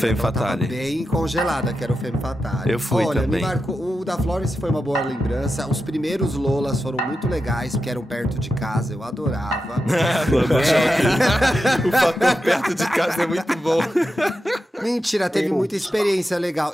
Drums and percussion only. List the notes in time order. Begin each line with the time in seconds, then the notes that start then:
0.10 taiko, taiko low-mid, taiko mid, taiko high
0.23 taiko low-mid, taiko mid
0.36 taiko low-mid, taiko mid
0.49 taiko high
0.61 taiko low-mid, taiko mid, taiko high
1.00 taiko high
1.12 taiko, taiko low-mid, taiko mid, taiko high
1.38 taiko rim, taiko high
1.50 taiko high
1.63 taiko low-mid, taiko mid, taiko high
1.89 taiko low-mid, taiko mid
2.02 taiko high
2.14 taiko, taiko low-mid, taiko mid, taiko high
2.40 taiko low-mid, taiko mid
2.53 taiko low-mid, taiko mid, taiko high
2.65 taiko low-mid, taiko mid, taiko high
2.91 taiko low-mid, taiko mid
3.05 taiko high
3.16 taiko, taiko low-mid, taiko mid, taiko high
3.29 taiko low-mid, taiko mid
3.41 taiko low-mid, taiko mid
3.55 taiko low-mid, taiko mid, taiko high
3.69 taiko high
4.07 taiko high
4.18 taiko, taiko low-mid, taiko mid, taiko high
4.44 taiko low-mid, taiko mid
4.58 taiko high
4.69 taiko low-mid, taiko mid, taiko high
4.95 taiko rim
5.08 taiko high
5.20 taiko, taiko low-mid, taiko mid, taiko high
5.46 taiko low-mid, taiko mid, taiko high
5.59 taiko high
5.71 taiko low-mid, taiko mid, taiko high
6.10 taiko high
6.21 taiko, taiko low-mid, taiko mid, taiko high
6.47 taiko low-mid, taiko mid
6.60 taiko high
6.73 taiko low-mid, taiko mid, taiko high
6.99 taiko rim
7.11 taiko high
7.23 taiko, taiko low-mid, taiko mid, taiko high
7.49 taiko low-mid, taiko mid, taiko high
7.61 taiko high
7.73 taiko low-mid, taiko mid, taiko high
8.12 taiko high
8.24 taiko, taiko low-mid, taiko mid, taiko high
8.38 taiko low-mid, taiko mid
8.51 taiko low-mid, taiko mid
8.62 taiko high
8.75 taiko low-mid, taiko mid, taiko high
9.13 taiko high
9.26 taiko, taiko low-mid, taiko mid, taiko high
9.51 taiko rim, taiko high
9.64 taiko high
9.77 taiko low-mid, taiko mid, taiko high
10.02 taiko low-mid, taiko mid
10.14 taiko high
10.28 taiko, taiko low-mid, taiko mid, taiko high
10.52 taiko low-mid, taiko mid
10.66 taiko high
10.79 taiko high
11.03 taiko low-mid, taiko mid
11.16 taiko high
11.28 taiko, taiko low-mid, taiko mid, taiko high
11.54 taiko low-mid, taiko mid
11.67 taiko high
11.78 taiko low-mid, taiko mid, taiko high
12.17 taiko high
12.29 taiko high
12.67 taiko high
12.79 taiko high
13.17 taiko high
13.29 taiko high
13.67 taiko high
13.79 taiko high
14.17 taiko high
14.29 taiko high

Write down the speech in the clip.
Femme que ela tava Fatale. bem congelada, que era o Femme Fatale. Eu fui Olha, também. Me marcou, o da Florence foi uma boa lembrança. Os primeiros Lolas foram muito legais, porque eram perto de casa, eu adorava. o fator perto de casa é muito bom. Mentira, teve muita experiência legal.